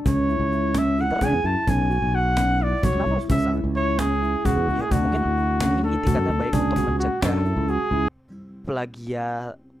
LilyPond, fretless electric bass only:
\new Staff \with { instrumentName = "Fretless electric bass" } { \clef bass \time 7/8 \key d \lydian \tempo 4 = 130 cis,8. cis,4.~ cis,16 cis,16 e,16 fis,16 r16 | b,,8. b,,4.~ b,,16 b,,16 cis,16 bis,,16 r16 | cis,8. cis,4.~ cis,16 cis,16 e,16 cis,16 r16 | d,8. d,4.~ d,16 d,16 fis,16 d,16 r16 |
cis,8. cis,8 r16 fis,8. cis,8 r16 cis,8 | }